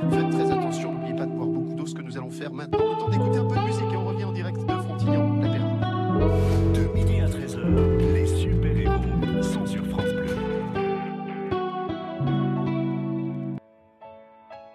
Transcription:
Already playing: D#4
0.02 E3 C4
0.09 D4 G4
0.16 E4
0.51 E4
2.73 G#4
2.79 A4
3.07 A2
3.11 G3
3.16 C4
3.20 B4
3.56 A4
4.68 F#4
5.00 A2 G3
5.04 B3 D4
5.10 C4
5.45 E4
5.82 F#4
6.09 F#3 E4
6.16 F#1 G#4 A4
6.20 E4 B4
6.94 F#1
7.15 D#4
7.64 F3
7.68 F1 D#4
7.73 G4
7.77 A4
7.93 A1
8.09 F2
8.46 A1
8.84 B1 G4
9.14 E3
9.18 B3
9.22 D4 B4
9.27 F#4
9.34 G3
9.98 B4
10.37 A4
10.75 G4
11.51 F#4
11.89 E4
12.20 C#3 B3
12.27 E4 F#4
12.33 G3
12.66 E4

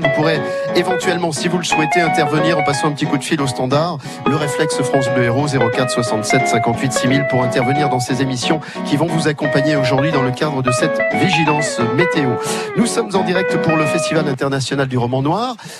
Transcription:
0.01 A2 C#3 E3 A3 C#4 F#4 E5
0.23 D5
0.34 A2 C#3 E3 A3 C#4 F#4 C#5
0.67 A2 C#3 E3 A3 C#4 F#4
0.91 B4
1.01 A2 C#3 E3 A3 C#4 F#4
1.36 B2 F#3 A3 D#4 F#4
1.70 B2 F#3 A3 D#4 F#4 G#5
1.92 F5
2.03 B2 F#3 A3 D#4 F#4 F#5
2.26 A4
2.36 B2 F#3 A3 D#4 F#4 C#5
2.59 F#5
2.70 E3 B3 D#4 G#4 G#5
3.04 E3 B3 D#4 G#4
3.38 E3 B3 D#4 G#4
3.71 E3 B3 D#4 G#4
4.05 E3 B3 C#4 G#4
4.26 G#4
4.37 E3 B3 C#4 G#4
4.42 B4
4.71 E3 B3 C#4 G#4
4.94 C#5
5.05 E3 B3 C#4 G#4
5.38 C#3 G#3 B3 F4 G#4
5.61 B4
5.72 C#3 G#3 B3 F4 G#4 D#5
6.06 C#3 G#3 B3 F4 G#4
6.30 F5
6.39 C#3 G#3 B3 F4 G#4
6.73 F#2 C#3 E3 A3 C#4 F#4
6.96 C#5
7.06 F#2 C#3 E3 A3 C#4 F#4
7.10 E5
7.41 F#2 C#3 E3 A3 C#4 F#4
7.62 F#5
7.75 F#2 C#3 E3 A3 C#4 F#4
8.08 B2 F#3 A3 D#4 F#4
8.42 B2 F#3 A3 D#4 F#4
8.75 B2 F#3 A3 D#4 F#4
9.08 B2 F#3 A3 D#4 F#4
9.41 E3 B3 D#4 G#4
9.45 D#5
9.76 E3 B3 D#4 G#4
9.98 C#5
10.10 E3 B3 D#4 G#4 B4
10.42 E3 B3 D#4 G#4
10.67 D#5
10.77 A2 B2 E3 A3 C#4 A4
10.82 C#5
11.00 E5
11.10 A2 B2 E3 A3 C#4 A4 F#5
11.33 G#5
11.45 A2 B2 E3 A3 C#4 A4 A5
11.59 E5
11.70 C#5
11.80 A2 B2 E3 A3 C#4 A4
12.01 B4
12.13 F#2 C#3 E3 A3 C#4 F#4 A4
12.45 F#2 C#3 E3 A3 C#4 F#4
12.81 F#2 C#3 E3 A3 C#4 F#4
13.14 F#2 C#3 E3 A3 C#4 F#4
13.35 B4
13.48 B2 F#3 A3 D#4 F#4
13.69 D#5
13.82 B2 F#3 A3 D#4 F#4
14.15 B2 F#3 A3 D#4 F#4

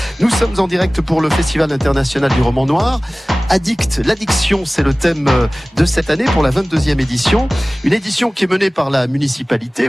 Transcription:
0.20 closed hi-hat
0.32 kick, snare, clap, closed hi-hat
0.45 closed hi-hat
0.70 closed hi-hat
0.81 kick, closed hi-hat
0.95 closed hi-hat
1.19 closed hi-hat
1.31 kick, snare, clap, closed hi-hat
1.44 closed hi-hat
1.69 closed hi-hat
1.81 kick, closed hi-hat
1.94 closed hi-hat
2.19 closed hi-hat
2.30 kick, snare, clap, closed hi-hat
2.43 closed hi-hat
2.68 closed hi-hat
2.80 kick, closed hi-hat
2.93 closed hi-hat
3.18 closed hi-hat
3.29 kick, snare, clap, closed hi-hat
3.42 closed hi-hat
3.68 closed hi-hat
3.79 kick, closed hi-hat
3.92 closed hi-hat
4.04 open hi-hat
4.17 closed hi-hat
4.28 kick, snare, clap, closed hi-hat
4.42 closed hi-hat
4.53 open hi-hat
4.66 closed hi-hat
4.78 kick, closed hi-hat
4.91 closed hi-hat
5.03 clap, open hi-hat
5.16 closed hi-hat
5.28 kick, snare, clap, closed hi-hat
5.41 closed hi-hat
5.53 open hi-hat
5.66 closed hi-hat
5.77 kick, closed hi-hat
5.91 closed hi-hat
6.02 open hi-hat
6.15 closed hi-hat
6.27 kick, snare, clap, closed hi-hat
6.40 closed hi-hat
6.52 open hi-hat
6.65 closed hi-hat
6.76 kick, closed hi-hat
6.90 closed hi-hat
7.01 clap, open hi-hat
7.14 closed hi-hat
7.26 kick, snare, clap, closed hi-hat
7.39 closed hi-hat
7.51 kick, clap, crash

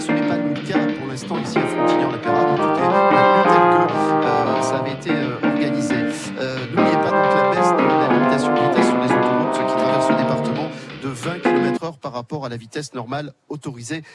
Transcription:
Already playing: D#2
0.09 D#3 A#3 D4, ride
0.22 C2, kick, snare, ride
0.43 kick
0.55 D2, kick, hi-hat pedal, ride
0.75 D#3 A#3 D4, ride
0.89 D#2, ride
0.99 C2
1.10 A#1
1.21 G2, hi-hat pedal
1.34 snare
1.42 muted upright bass stroke, floor tom
1.56 F2 F3 G#3 D#4 G4, kick, crash
1.77 A#2 D#4
1.89 D#2, kick, hi-hat pedal, ride
2.10 ride
2.23 G2 D3 F4, kick, ride
2.34 snare
2.46 snare
2.56 G#2 D#3 G4, kick, hi-hat pedal, ride
2.77 F3 G#4, ride
2.90 G#1 G3 C5, kick, ride
3.10 F3 G3 G#3 D#4 G4 C5, kick, crash
3.22 C2, hi-hat pedal
3.43 F3 G#3 D#4 G4 G#4, ride
3.56 A#1, kick, ride
3.85 G#1 D3 F4, hi-hat pedal, ride
3.89 D#3 G4, kick
4.09 kick, ride
4.22 G1 D3 G4, ride
4.34 snare
4.45 C3 D#4, snare
4.56 A#1, kick, hi-hat pedal, ride
4.77 kick
4.89 D2, ride
5.09 D#3 A#3 D4
5.23 C2, kick, hi-hat pedal, ride
5.43 D#3 A#3 D4, ride
5.56 D#2, kick, ride
5.90 F2 D#3 A#3 D4, hi-hat pedal, ride
6.10 muted upright bass stroke, ride
6.23 G2, kick, ride
6.43 muted upright bass stroke
6.57 A#2, kick, hi-hat pedal, ride
6.77 D#3 G3 C4 D#4 G4, snare, ride
6.90 G#2
7.10 G3 C5
7.23 F2, kick, hi-hat pedal, ride
7.44 ride
7.54 G2 F3 G#4, kick, ride
7.73 D#3 G4, snare
7.79 G3 C4 D#4
7.89 D#2, kick, hi-hat pedal, ride
8.01 snare
8.07 B2 B3 D4, ride
8.11 F4 G#4, snare
8.18 C3 F4
8.23 D2, kick, ride
8.40 D3 F4, muted upright bass stroke
8.56 B1, kick, hi-hat pedal, ride
8.74 B2 G3 B3 D4, snare, ride
8.78 F4 G#4
8.88 G1
9.08 B2 G3 B3 D4 F4 G#4
9.22 G#1, kick, hi-hat pedal, ride
9.43 C3 D#4
9.56 C2, kick, ride
9.76 snare
9.89 D#2, kick, hi-hat pedal, ride
10.09 D#3 A#3, snare
10.22 D2, kick, ride
10.43 snare
10.56 C2, hi-hat pedal, ride
10.89 D#2, kick, ride
11.23 F2, kick, hi-hat pedal, ride
11.43 B3 F4 G#4, ride
11.56 G2, kick, ride

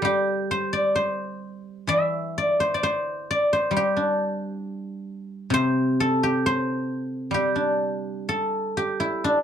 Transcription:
Already playing: A4 C5 D5
0.02 G3 G4
0.51 C5
0.73 D5
0.96 C5
1.87 E3 E5
2.38 D5
2.60 C5
2.74 D5
2.83 C5
3.31 D5
3.53 C5
3.71 G3
3.77 G4
3.97 D4
5.50 C3 C5
6.00 A4
6.23 G4
6.46 C5
7.31 G3 G4
7.56 D4
8.29 A4
8.77 G4
9.00 E4
9.24 D4

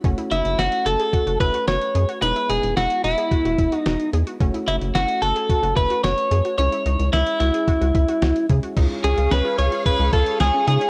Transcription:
0.04 F#1 A3 C#4 F#4, kick, closed hi-hat
0.18 E4, closed hi-hat
0.31 F#1 D#4 E4, closed hi-hat
0.45 F#1, closed hi-hat
0.58 F#1 E4 F#4, snare, closed hi-hat
0.72 closed hi-hat
0.86 F#1 F#4 A4, closed hi-hat
1.00 G#4, closed hi-hat
1.13 F#4, kick, closed hi-hat
1.27 F#1 F#4, closed hi-hat
1.40 F#1 A3 C#4 E4 F#4 B4, kick, closed hi-hat
1.54 F#4, closed hi-hat
1.68 F#1 F#4 C#5, snare, closed hi-hat
1.81 closed hi-hat
1.95 F#2 G#4, closed hi-hat
2.09 F#4, closed hi-hat
2.22 E1 G#3 B3 D#4 E4 B4, closed hi-hat
2.36 E4, closed hi-hat
2.49 E1 D#4 G#4, closed hi-hat
2.63 E1, closed hi-hat
2.77 E1 E4 F#4, snare, closed hi-hat
2.90 closed hi-hat
3.04 E1 E4 F#4, closed hi-hat
3.18 G#4, closed hi-hat
3.31 F#4, kick, closed hi-hat
3.45 E1 F#4, closed hi-hat
3.58 E1 E4, kick, closed hi-hat
3.72 D#4 F#4, closed hi-hat
3.86 E1 F#4, snare, closed hi-hat
4.00 closed hi-hat
4.13 E2 G#4, closed hi-hat
4.27 F#4, closed hi-hat
4.40 F#1 A3 C#4 F#4, kick, closed hi-hat
4.54 E4, closed hi-hat
4.68 F#1 D#4 E4, closed hi-hat
4.81 F#1, closed hi-hat
4.95 F#1 E4 F#4, snare, closed hi-hat
5.08 closed hi-hat
5.22 F#1 F#4 A4, closed hi-hat
5.36 G#4, closed hi-hat
5.49 F#4, kick, closed hi-hat
5.63 F#1 F#4, closed hi-hat
5.77 F#1 E4 B4, kick, closed hi-hat
5.90 F#4, closed hi-hat
6.04 F#1 F#4 C#5, snare, closed hi-hat
6.18 closed hi-hat
6.31 F#2 G#4, closed hi-hat
6.45 F#4, closed hi-hat
6.58 C#2 G#3 C#4 E4 C#5, closed hi-hat
6.72 E4, closed hi-hat
6.86 C#2 D#4, closed hi-hat
7.00 C#2, closed hi-hat
7.13 C#2 E4, snare, closed hi-hat
7.27 closed hi-hat
7.40 C#2 E4 F#4, closed hi-hat
7.54 G#4, closed hi-hat
7.68 F#4, kick, closed hi-hat
7.81 C#2 F#4, closed hi-hat
7.95 C#2 E4, kick, closed hi-hat
8.08 F#4, closed hi-hat
8.22 C#2 F#4, snare, closed hi-hat
8.36 closed hi-hat
8.49 C#3 G#3 C#4 E4 G#4, kick, closed hi-hat
8.63 F#4, closed hi-hat
8.77 C#2 G#3 C#4 D#4 F4 G#4 C#5 F5 C#6, kick, closed hi-hat, crash
9.04 C#2 C#4 G#4, closed hi-hat
9.18 C#2 F4, closed hi-hat
9.31 C#2 C#4 B4, snare, closed hi-hat
9.45 F4
9.58 C#2 C#5, closed hi-hat
9.72 F4, closed hi-hat
9.86 C#4 B4, kick, closed hi-hat
9.99 C#2 C#4
10.13 C#2 F4 A4, kick, closed hi-hat
10.26 closed hi-hat
10.40 C#2 F4 G#4, snare, closed hi-hat
10.54 C#4
10.67 C#3 G#3 C#4 D#4 F4 G#4, closed hi-hat
10.81 C#4, closed hi-hat

